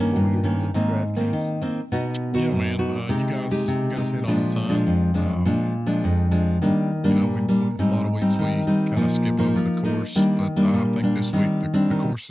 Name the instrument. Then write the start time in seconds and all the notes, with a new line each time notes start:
nylon-string guitar
Already playing: G2
0.00 D#3 A#3 C#4
0.16 G2
0.44 D#3 A#3 C#4
0.74 G#2 D#3 A#3 C4
1.16 D#3 A#3 C4
1.33 D#3
1.61 D#3 A#3 C4
1.92 B2 B3 D#4 F#4
2.34 B3 D#4 F#4
2.51 F#2
2.78 B3 D#4 F#4
3.09 C3 G#3 D#4 G4
3.51 G#3 D#4 G4
3.68 C3
3.96 G#3 D#4 G4
4.27 A#2 F3 G#3 D4
4.69 F3 G#3 D4
4.87 F2
5.14 F3 G#3 D4
5.45 A#2 F3 G#3 D4
5.86 F3 G#3 D4
6.04 F2
6.31 F3 G#3 D4
6.62 D#3 G3 A#3 D4
7.04 G3 A#3 D4
7.21 A#2
7.48 G3 A#3 D4
7.79 G#2 G3 C4 D#4
8.21 G3 C4 D#4
8.39 D#3
8.67 G3 C4 D#4
8.96 A#2 F3 A#3 D#4
9.38 F3 A#3 D#4
9.56 F3
9.84 F3 A#3 D#4
10.15 D#3 G3 A#3 D4
10.56 G3 A#3 D4
10.73 A#2
11.03 G3 A#3 D4
11.33 D#3 G3 C4 D4
11.73 G3 C4 D4
11.91 D#3